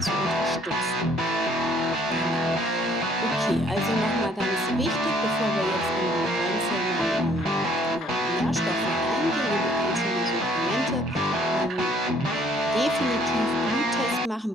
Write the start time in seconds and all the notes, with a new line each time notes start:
0.07 G2 D3 G3
0.25 E2 B2 E3
0.55 muted distorted electric guitar stroke
0.71 B2 F#3 B3
1.01 E2 B2
1.18 A2 E3 A3
1.46 E2 B2 E3
1.93 D3 A3 D4
2.10 E2 B2 E3
2.56 A#2 F3 A#3
3.02 B2 F#3 B3
3.31 D3 A3 D4
3.48 E2 B2
3.77 G2 D3 G3
3.94 E2 B2 E3
4.23 muted distorted electric guitar stroke
4.40 B2 F#3 B3
4.69 E2 B2
4.86 D3 A3 D4
5.61 E2 B2 E3
5.78 E2 B2 E3
6.24 A#2 F3 A#3
6.71 B2 F#3 B3
6.99 D3 A3 D4
7.17 E2 B2
7.46 G2 D3 G3
7.63 E2 B2 E3
7.92 muted distorted electric guitar stroke
8.09 B2 F#3 B3
8.39 E2 B2
8.56 A2 E3 A3
8.84 E2 B2 E3
9.31 D3 A3 D4
9.48 E2 B2 E3
9.94 A#2 F3 A#3
10.41 B2 F#3 B3
10.69 D3 A3 D4
10.87 E2 B2
11.16 G2 D3 G3
11.32 E2 B2 E3
11.63 muted distorted electric guitar stroke
11.79 B2 F#3 B3
12.08 E2 B2
12.25 D3 A3 D4
13.00 E2 B2 E3
13.20 E2 B2 E3
13.65 A#2 F3 A#3
14.12 B2 F#3 B3